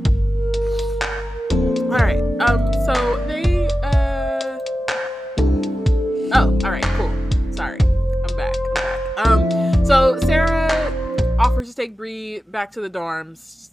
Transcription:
<<
  \new Staff \with { instrumentName = "Soft synth lead" } { \time 4/4 \key g \dorian \tempo 4 = 62 bes'4. c''8 d''8 e''8 d''8 d''8 | e''8 c''8 c''8 a'2 r8 | c''4. e''8 d''4 c''4 | }
  \new Staff \with { instrumentName = "FM electric piano" } { \time 4/4 \key g \dorian r4. <f bes c' d' a'>4 <f bes c' d' bes'>4 r8 | r4. <g c' d' e' a'>4 <g c' d' e' c''>4. | r4. <f c' d' e' a'>4 <f c' d' e' c''>4 r8 | }
  \new Staff \with { instrumentName = "FM bass" } { \clef bass \time 4/4 \key g \dorian g,,4~ g,,16 r16 d,,16 r16 f,,16 r16 g,,8. r16 f,,8~ | f,,16 r4 r16 c,16 r8. a,,16 f,,16 f,,8. r16 | f,,4~ f,,16 r16 c,16 r16 f,,16 r16 f,,8. r16 bes,,8 | }
  \new DrumStaff \with { instrumentName = "Drums" } \drummode { \time 4/4 <hh bd>8 hh16 hh16 <hc hh>8 hh16 hh16 <hh bd>8 hh16 hh16 <hc hh>8 <hh bd>16 hh16 | <hh bd>8 hh16 hh16 <hc hh>8 hh16 hh16 <hh bd>8 hh16 hh16 <hc hh>8 <hh bd>16 hh16 | <hh bd>8 hh16 hh16 <hc hh>8 hh16 hh16 <hh bd>8 hh16 hh16 <hc hh>8 <hh bd>16 hh16 | }
>>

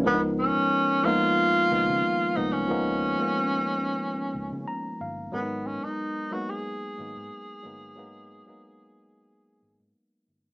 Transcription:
<<
  \new Staff \with { instrumentName = "Tenor saxophone" } { \time 4/4 \key cis \mixolydian \tempo 4 = 91 b8 cis'4 eis'2 dis'16 cis'16~ | cis'2.~ cis'8 r8 | b8 cis'16 dis'8. fis'16 gis'2~ gis'16~ | gis'2. r4 | }
  \new Staff \with { instrumentName = "Tine electric piano" } { \time 4/4 \key cis \mixolydian <eis gis b d' dis' ais'>4~ <eis gis b d' dis' ais'>16 r16 <eis gis ais b dis'>8. r16 <dis eis gis ais b dis'>8. r16 <eis gis ais b dis'>8 | <eis gis ais b dis'>8 r16 <eis gis ais b cis'>4. r8. ais''8 eis''8 | <fis gis b cis' dis' ais'>4~ <fis gis b cis' dis' ais'>16 r16 <fis gis ais b dis'>8. r16 <fis gis ais b dis'>8. r16 <fis gis ais b dis'>8 | <fis gis ais b dis'>8 r16 <fis gis ais b dis'>4. r4. r16 | }
  \new Staff \with { instrumentName = "Fingered electric bass" } { \clef bass \time 4/4 \key cis \mixolydian cis,8. r4. r16 cis,16 cis16 r8 bis,,8 | cis,8. r4. r16 cis,16 cis16 r8 g,,8 | gis,,8. r4. r16 gis,,16 gis,16 r8 g,,8 | gis,,8. r4. r16 gis,,16 gis,16 r8 g,,8 | }
>>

